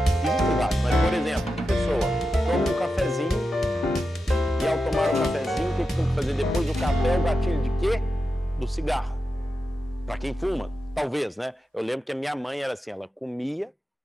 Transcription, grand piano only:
0.00 0.36 A4 medium
0.00 0.26 C5 medium
0.00 0.22 F5 loud
0.24 0.88 C5 medium
0.24 0.88 D#5 medium
0.24 0.92 G5 loud
0.39 0.57 G3 medium
0.39 0.57 C4 medium
0.39 0.58 F4 medium
0.39 0.58 A4 medium
0.90 1.03 E3 medium
0.90 1.03 A3 medium
0.90 1.03 D4 medium
0.90 1.03 E4 medium
0.90 1.53 A4 medium
0.90 1.53 C5 medium
0.90 1.32 F#5 loud
1.69 2.30 F4 medium
1.69 2.00 A#4 medium
1.69 1.99 D5 medium
2.01 2.34 A4 medium
2.01 2.33 A#4 medium
2.01 2.31 F5 medium
2.34 2.95 A4 medium
2.34 2.66 A#4 medium
2.34 2.39 E5 medium
2.45 2.55 F5 medium
2.53 2.64 D3 medium
2.53 2.65 G3 medium
2.53 2.65 C4 medium
2.53 2.65 F4 medium
2.53 2.67 E5 medium
2.67 2.97 F4 medium
2.67 2.97 A#4 medium
2.67 3.00 D5 medium
3.01 3.51 F4 medium
3.01 3.61 G4 medium
3.01 3.33 C5 medium
3.33 3.51 A#4 medium
3.52 3.82 F4 medium
3.52 4.13 A#4 medium
3.52 4.12 D5 medium
3.83 3.94 D3 medium
3.83 3.94 G3 medium
3.83 3.94 C4 medium
3.83 3.95 F4 medium
4.30 4.90 E4 medium
4.30 4.61 G4 medium
4.30 4.60 C5 medium
4.62 4.94 G4 medium
4.62 5.04 C5 medium
4.62 4.95 E5 medium
4.94 5.05 G4 medium
4.94 5.55 A4 medium
4.94 5.05 D5 loud
5.05 5.55 G4 medium
5.05 5.55 C5 medium
5.05 5.43 E5 loud
5.12 5.24 D3 medium
5.12 5.24 G3 medium
5.12 5.24 C4 medium
5.12 5.24 E4 medium
5.47 6.52 A#4 medium
5.47 6.52 C#5 medium
5.47 6.52 F#5 medium
6.42 6.53 E3 medium
6.42 6.54 G#3 medium
6.42 6.54 A#3 medium
6.42 6.54 D#4 medium
6.74 10.91 F2 medium
6.83 10.95 E3 medium
6.89 10.99 A3 medium
6.89 10.94 F5 medium
7.00 11.03 G4 medium

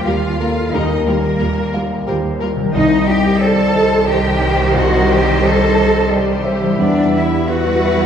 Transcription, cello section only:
0.06 0.74 F4 medium
0.73 1.07 D#4 medium
1.07 2.08 A#3 medium
2.74 3.05 D#4 loud
3.08 3.41 G4 medium
3.41 4.08 A4 loud
4.08 4.74 G4 loud
4.76 5.10 F#4 medium
5.10 5.44 G4 medium
5.44 6.12 A4 medium
6.12 6.81 G3 medium
6.80 7.15 D4 medium
7.15 7.50 E4 medium
7.49 8.05 F#4 medium

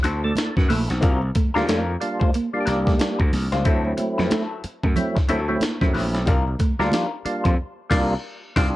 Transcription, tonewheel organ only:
0.24 0.56 A4 medium
0.24 0.55 D5 medium
0.57 0.70 F#4 medium
0.57 0.70 B4 medium
0.70 0.89 E4 medium
0.70 0.89 A4 medium
0.90 1.21 C4 medium
0.90 1.21 F#4 medium
1.55 1.83 G3 medium
1.55 1.83 A#3 medium
1.55 1.83 D4 medium
1.55 1.83 F4 loud
2.01 2.30 G3 medium
2.01 2.30 A#3 medium
2.01 2.31 D4 medium
2.01 2.31 F4 loud
2.53 3.20 G3 medium
2.53 3.20 A#3 medium
2.53 3.20 D4 medium
2.53 2.59 F4 medium
2.60 3.23 G4 loud
3.65 4.43 F#3 medium
3.65 4.43 A3 medium
3.65 4.43 C4 medium
3.65 4.43 E4 medium
4.96 5.18 F#3 loud
4.96 5.18 A3 loud
4.96 5.18 C4 loud
4.96 5.18 E4 loud
5.29 5.40 F#3 medium
5.29 5.40 A3 medium
5.29 5.40 C4 medium
5.29 5.40 E4 loud
5.48 5.65 F#3 medium
5.48 5.65 A3 medium
5.48 5.65 C4 medium
5.48 5.65 E4 medium
5.81 5.87 F3 medium
5.81 6.27 A3 medium
5.81 6.27 C4 medium
5.81 6.27 E4 loud
5.88 6.31 F#3 medium
6.79 7.07 G3 medium
6.79 7.07 A#3 medium
6.79 7.07 D4 medium
6.79 7.07 F4 loud
7.25 7.55 G3 medium
7.25 7.55 A#3 medium
7.25 7.55 D4 medium
7.25 7.55 F4 loud
7.91 8.14 G3 loud
7.91 8.14 A#3 loud
7.91 8.14 D4 loud
7.91 8.14 F4 loud
8.56 8.75 D4 loud
8.56 8.75 G4 loud

